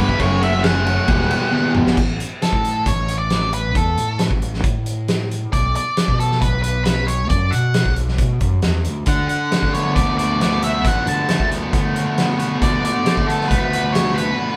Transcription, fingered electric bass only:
0.09 0.19 G1 medium
0.20 0.98 F#1 medium
1.09 1.28 E1 loud
1.76 1.85 E1 medium
1.86 1.96 G1 medium
1.97 2.17 A1 medium
2.53 2.88 A2 medium
2.87 3.75 A1 loud
3.75 3.95 E2 medium
3.98 4.27 A2 medium
4.31 4.60 A1 medium
4.64 5.42 A2 medium
5.54 5.73 B1 medium
6.09 6.44 B2 medium
6.42 7.31 B1 loud
7.31 7.50 F#2 medium
7.53 7.82 B2 medium
7.86 8.15 B1 loud
8.18 8.38 B2 medium
8.41 8.61 F#2 medium
8.64 8.84 E2 medium
8.86 9.06 D2 medium
9.07 9.27 D2 medium
9.63 9.98 D3 medium
9.96 10.85 D2 loud
10.85 11.05 A1 medium
11.07 11.36 D3 medium
11.40 11.69 D2 medium
11.74 12.51 D3 medium
12.62 12.81 D2 medium
13.18 13.53 D3 medium
13.51 14.28 D2 loud

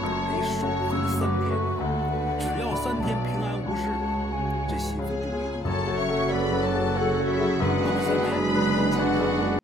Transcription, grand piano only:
0.03 1.76 F#2 medium
0.33 0.80 A3 medium
0.62 0.89 C#4 soft
0.62 0.89 F#4 medium
0.92 1.39 C#3 medium
1.21 1.48 C#4 medium
1.21 1.48 F#4 medium
1.50 1.80 A3 medium
1.81 2.99 D2 medium
2.09 2.59 A3 soft
2.40 2.68 D4 soft
2.40 2.68 F#4 soft
2.71 3.03 A2 soft
3.03 3.65 B1 medium
3.34 3.63 D4 soft
3.34 3.64 F#4 soft
3.66 4.95 C#2 soft
4.00 4.54 G#3 soft
4.35 4.64 F#4 soft
4.68 5.00 G#2 soft
4.99 5.63 C#2 soft
5.31 5.61 F4 soft
5.31 5.62 G#4 soft
5.65 5.86 F#2 medium
5.87 6.07 F#3 soft
5.87 6.07 F#4 soft
5.87 6.07 A4 soft
6.09 6.29 F#3 soft
6.09 6.29 F#4 soft
6.09 6.30 A4 medium
6.31 6.50 F#3 soft
6.31 6.51 F#4 soft
6.31 6.52 A4 medium
6.51 6.72 F#3 medium
6.51 6.73 F#4 medium
6.51 6.73 A4 medium
6.74 6.95 F#3 soft
6.74 6.95 F#4 soft
6.74 6.95 A4 medium
6.96 7.16 F#3 medium
6.96 7.16 F#4 medium
6.96 7.16 A4 medium
7.19 7.38 F#3 medium
7.19 7.39 F#4 medium
7.19 7.39 A4 medium
7.40 7.60 F#3 soft
7.40 7.60 F#4 medium
7.40 7.60 A4 medium
7.60 7.83 F#2 medium
7.83 8.06 G#3 soft
7.83 8.06 D4 soft
7.83 8.06 B4 medium
8.07 8.30 G#3 medium
8.07 8.30 D4 medium
8.07 8.30 B4 medium
8.32 8.53 G#3 soft
8.32 8.53 D4 soft
8.32 8.53 B4 soft
8.54 8.75 G#3 medium
8.54 8.75 D4 medium
8.54 8.75 B4 medium
8.77 8.96 G#3 medium
8.77 8.96 D4 medium
8.77 8.97 B4 medium
8.97 9.18 G#3 medium
8.97 9.18 D4 medium
8.97 9.19 B4 medium
9.20 9.39 G#3 medium
9.20 9.40 D4 medium
9.20 9.40 B4 medium
9.41 9.59 G#3 medium
9.41 9.59 D4 medium
9.41 9.59 B4 medium

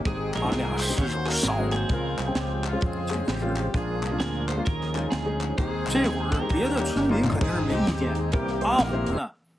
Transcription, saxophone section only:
0.05 0.33 C4 medium
0.05 0.33 D#4 medium
0.05 0.33 G#4 loud
0.34 0.94 C4 medium
0.34 0.94 D#4 medium
0.34 0.94 G#4 medium
0.97 1.40 F#4 medium
0.97 1.27 C5 loud
1.28 1.44 A#4 loud
1.44 1.87 C4 medium
1.44 1.87 D#4 medium
1.44 1.73 G#4 medium
1.74 1.90 C5 loud
1.90 2.65 F4 medium
1.90 2.19 A#4 loud
2.20 2.37 G#4 medium
2.38 2.65 G4 medium
2.66 2.82 F4 medium
2.83 3.28 C4 medium
2.83 3.70 F4 medium
2.83 3.29 G#4 medium
3.29 3.71 C4 medium
3.29 3.75 G4 medium
3.75 4.62 D4 medium
3.75 4.48 F4 medium
3.75 4.21 G#4 loud
4.22 4.49 A#4 medium
4.49 5.37 C#4 medium
4.49 5.37 F4 medium
4.49 5.36 G#4 medium
5.58 6.46 C4 medium
5.58 6.46 D#4 medium
5.58 6.46 G#4 loud
6.50 7.38 A#3 medium
6.50 7.38 C#4 medium
6.50 7.20 G4 medium
7.42 7.70 C4 medium
7.42 7.70 D#4 medium
7.42 7.68 G#4 loud
7.71 8.30 C4 medium
7.71 8.30 D#4 medium
7.71 8.17 G4 medium
8.17 8.34 G#4 medium
8.33 9.19 A#3 medium
8.33 9.19 E4 medium
8.33 8.62 G4 loud
8.63 8.80 A#4 loud
8.82 9.07 A#4 loud
9.09 9.19 C4 medium
9.09 9.19 F4 medium
9.09 9.19 G#4 loud

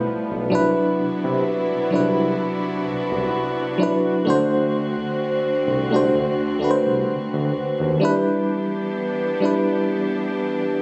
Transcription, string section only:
0.00 0.51 F3 medium
0.00 0.48 G3 medium
0.00 4.22 B3 medium
0.51 4.23 C3 medium
0.51 4.23 D4 medium
0.51 4.23 E4 medium
0.51 7.97 F#4 medium
4.26 7.98 D3 medium
4.26 7.98 A3 medium
4.26 7.98 C4 medium
8.01 10.82 E3 medium
8.01 10.82 B3 medium
8.01 10.82 D4 medium
8.01 10.82 G4 medium

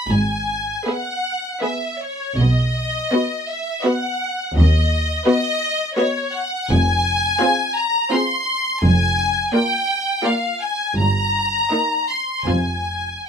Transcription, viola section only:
0.86 1.43 B3 medium
0.86 1.43 G#4 medium
1.62 2.19 B3 medium
1.62 2.19 G#4 medium
3.13 3.66 B3 medium
3.13 3.66 F#4 medium
3.84 4.37 B3 medium
3.84 4.38 F#4 medium
5.27 5.79 B3 medium
5.27 5.79 F#4 medium
5.97 6.51 B3 medium
5.97 6.51 F#4 medium
7.41 7.94 C4 medium
7.41 7.94 F4 medium
8.12 8.64 C4 medium
8.12 8.64 F4 medium
9.53 10.06 A#3 medium
9.53 10.06 F4 medium
10.24 10.78 A#3 medium
10.24 10.78 F4 medium
11.72 12.28 A#3 medium
11.72 12.28 D#4 medium
12.47 13.08 C4 soft
12.47 13.08 F4 soft

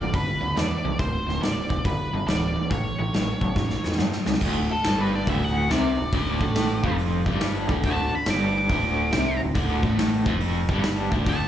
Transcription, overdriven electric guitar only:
0.00 0.13 G2 medium
0.00 0.13 E3 medium
0.14 0.39 G2 medium
0.14 0.39 D3 medium
0.42 0.55 G2 medium
0.42 0.55 D3 medium
0.56 0.82 G2 medium
0.56 0.82 E3 medium
0.85 0.98 G2 medium
0.85 0.99 E3 medium
1.00 1.25 D2 medium
1.00 1.25 A2 medium
1.27 1.40 D2 medium
1.27 1.41 A2 medium
1.41 1.67 D2 medium
1.41 1.67 B2 medium
1.70 1.83 D2 medium
1.70 1.84 B2 medium
1.85 2.10 G2 medium
1.85 2.11 D3 medium
2.14 2.26 G2 medium
2.14 2.27 D3 medium
2.27 2.53 G2 medium
2.27 2.53 E3 medium
2.56 2.69 G2 medium
2.56 2.70 E3 medium
2.70 2.96 A2 medium
2.70 2.96 E3 loud
2.99 3.12 A2 medium
2.99 3.12 E3 medium
3.14 3.39 A2 medium
3.14 3.39 F#3 medium
3.41 3.55 A2 medium
3.41 3.55 F#3 medium
3.56 3.82 A2 medium
3.56 3.82 E3 medium
3.85 3.97 A2 medium
3.85 3.98 E3 medium
3.98 4.24 A2 medium
3.98 4.25 F#3 medium
4.27 4.41 A2 medium
4.27 4.41 F#3 medium
4.42 4.69 D2 medium
4.42 4.70 D3 loud
4.70 muted overdriven electric guitar stroke medium
4.85 5.27 G2 medium
4.85 5.28 G3 medium
5.28 5.69 D2 medium
5.28 5.70 D3 medium
5.70 5.97 C3 medium
5.70 5.98 C4 loud
5.98 6.10 D2 medium
6.13 6.40 D2 medium
6.13 6.41 D3 medium
6.41 6.83 A2 medium
6.41 6.84 A3 medium
6.83 7.26 F2 medium
6.83 7.26 F3 medium
7.26 7.68 G2 medium
7.26 7.69 G3 loud
7.69 7.83 D2 medium
7.69 7.84 D3 medium
7.84 8.10 D2 medium
7.84 8.12 D3 loud
8.11 muted overdriven electric guitar stroke medium
8.27 8.69 G2 medium
8.27 8.70 G3 loud
8.70 9.12 D2 medium
8.70 9.13 D3 medium
9.13 9.40 C3 medium
9.13 9.40 C4 medium
9.40 9.53 D2 medium
9.55 9.83 D2 medium
9.55 9.83 D3 loud
9.83 10.26 A2 medium
9.83 10.26 A3 medium
10.26 10.68 F2 medium
10.26 10.69 F3 loud
10.69 11.11 G2 loud
10.69 11.12 G3 loud
11.12 11.25 D2 medium
11.12 11.27 D3 medium
11.27 11.47 D2 medium
11.27 11.47 D3 loud

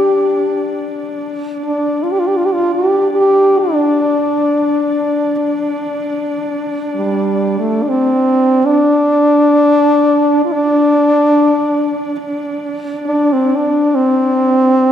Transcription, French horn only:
0.00 0.87 G4 medium
1.65 2.05 D4 medium
2.03 2.13 F4 medium
2.12 2.21 G4 medium
2.20 2.29 F4 medium
2.27 2.39 G4 medium
2.37 2.47 F4 medium
2.45 2.55 G4 medium
2.54 2.74 F4 medium
2.75 3.08 G4 medium
3.13 3.61 G4 medium
3.59 6.06 D4 medium
6.95 7.56 G3 medium
7.59 7.84 A3 medium
7.83 7.91 D4 medium
7.90 8.67 C4 medium
8.66 10.45 D4 medium
10.46 10.54 F4 medium
10.53 12.26 D4 medium
13.07 13.34 D4 medium
13.33 13.57 C4 medium
13.56 13.97 D4 medium
13.95 14.91 C4 medium

